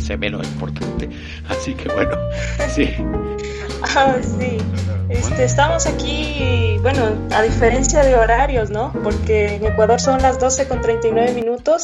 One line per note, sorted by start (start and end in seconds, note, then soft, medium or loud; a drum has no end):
0.00 0.77 D2 medium
0.00 0.39 A#4 medium
0.43 snare medium
0.43 hi-hat pedal soft
0.80 0.96 F3 medium
0.80 0.96 G3 soft
0.80 0.96 A#3 soft
0.80 0.97 D4 medium
0.80 muted upright bass stroke soft
0.80 snare soft
0.97 2.02 D#2 medium
0.97 brush sweep soft
0.97 kick soft
1.51 1.59 C5 medium
1.51 snare soft
1.51 hi-hat pedal medium
1.89 2.39 D5 loud
1.89 snare soft
2.06 3.10 A#1 medium
2.06 brush sweep soft
2.06 kick soft
2.59 3.10 D#5 medium
2.59 snare medium
2.59 hi-hat pedal medium
2.98 3.13 E3 soft
2.98 3.13 G#3 soft
2.98 3.13 B3 soft
2.98 3.13 D#4 medium
3.13 4.02 C#2 medium
3.13 4.72 G#4 medium
3.13 brush sweep soft
3.13 kick soft
3.69 snare medium
3.69 hi-hat pedal soft
4.06 4.74 E3 medium
4.06 4.74 G#3 medium
4.06 4.74 A#3 medium
4.06 4.74 C#4 medium
4.06 muted upright bass stroke soft
4.23 5.27 F#2 medium
4.23 mid tom soft
4.41 mid tom soft
4.59 mid tom medium
4.77 snare soft
4.77 hi-hat pedal soft
5.14 kick medium
5.14 crash medium
5.31 6.35 B1 medium
5.31 5.70 D#5 medium
5.31 brush sweep soft
5.31 kick soft
5.69 5.86 C#5 medium
5.85 6.19 D#3 medium
5.85 6.19 F#3 medium
5.85 6.19 A#3 medium
5.85 6.20 C#4 medium
5.85 6.35 B4 medium
5.85 snare medium
5.85 hi-hat pedal medium
6.22 snare soft
6.39 7.44 F#1 medium
6.39 7.34 A#4 medium
6.39 brush sweep soft
6.39 kick soft
6.93 7.27 D#3 soft
6.93 7.28 F#3 soft
6.93 7.28 A#3 soft
6.93 7.28 C#4 medium
6.93 snare medium
6.93 hi-hat pedal soft
7.31 8.90 G5 loud
7.31 snare medium
7.31 ride medium
7.47 8.52 G1 medium
7.47 7.82 F3 medium
7.47 7.82 A3 soft
7.47 7.82 A#3 medium
7.47 7.82 C#4 medium
7.47 brush sweep soft
8.02 snare medium
8.02 hi-hat pedal medium
8.56 9.07 C2 medium
8.56 brush sweep soft
8.56 kick soft
8.94 9.09 G#3 medium
8.94 9.09 A#3 medium
8.94 9.10 E4 medium
8.94 9.10 A#4 medium
9.10 9.61 E2 medium
9.10 snare medium
9.10 hi-hat pedal soft
9.48 snare soft
9.65 10.15 F2 medium
9.65 10.04 D#5 medium
9.65 brush sweep soft
9.65 kick soft
10.04 10.09 D5 medium
10.19 10.69 D#2 medium
10.19 10.76 C5 medium
10.19 snare medium
10.19 hi-hat pedal medium
10.57 snare soft
10.73 11.41 C2 medium
10.73 11.42 A#4 medium
10.73 brush sweep soft
10.73 kick soft
11.10 11.25 G#3 medium
11.10 11.25 A#3 medium
11.10 11.26 D#4 medium
11.10 11.26 G4 medium
11.27 snare medium
11.27 hi-hat pedal medium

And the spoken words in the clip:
ser menos importantes. Así que bueno, sí. Ah, sí. Este, estamos aquí, bueno, a diferencia de horarios, ¿no? Porque en Ecuador son las 12 con 39 minutos